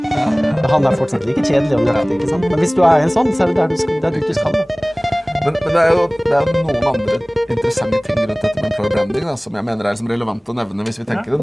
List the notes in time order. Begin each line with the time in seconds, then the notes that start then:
Already playing: D4
0.04 F#5
0.11 F#5
0.17 F#5
0.26 A3
0.32 D5
0.37 D5
0.43 D5
0.51 D#3
0.57 C5
0.64 C5
0.69 C5
0.78 G3
0.83 C5
0.91 C5
0.98 C5
1.14 A#4
1.21 A#4
1.27 A#4
1.37 D4
1.43 D#5
1.53 D#5
1.60 D#5
1.78 C5
1.87 C5
1.96 C5
2.04 G3
2.11 A#4
2.20 A#4
2.28 A#4
2.34 F3
2.43 A4
2.50 A4
2.57 A4
2.67 C4
2.76 A4
2.83 A4
2.91 A4
3.08 A4
3.16 A4
3.25 A4
3.33 C4
3.39 A4
3.46 A4
3.56 A4
3.70 A4
3.79 A4
3.88 A4
3.97 C4
4.04 A4
4.12 A4
4.22 A4
4.37 D5
4.46 D5
4.54 D5
4.70 D#5
4.78 D#5
4.83 D#5
4.97 F5
5.04 F5
5.12 F5
5.27 F5
5.35 F5
5.42 F5
5.55 D5
5.61 D5
5.69 D5
5.84 A4
5.90 A4
5.97 A4
6.11 A#4
6.19 A#4
6.26 A#4
6.40 C5
6.47 C5
6.54 C5
6.69 D5
6.74 D5
6.82 D5
6.94 C5
6.99 C5
7.08 C5
7.21 A#4
7.29 A#4
7.36 A#4
7.50 A#4
7.57 A#4
7.64 A#4
7.77 C5
7.84 C5
7.92 C5
8.05 D5
8.09 D5
8.17 D5
8.29 D#5
8.36 D#5
8.44 D#5
8.57 D#5
8.63 D#5
8.71 D#5
8.84 C5
8.91 C5
8.97 C5
9.10 G4
9.14 G4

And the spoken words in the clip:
Ja, ja. Han er fortsatt like kjedelig og nøyaktig, ikke sant? Men hvis du er en sånn, så er det der du, skal- der du skal. da. Men, men det, er jo, det er jo noen andre interessante ting rundt dette med employer branding da, som jeg mener er liksom relevant å nevne hvis vi tenker en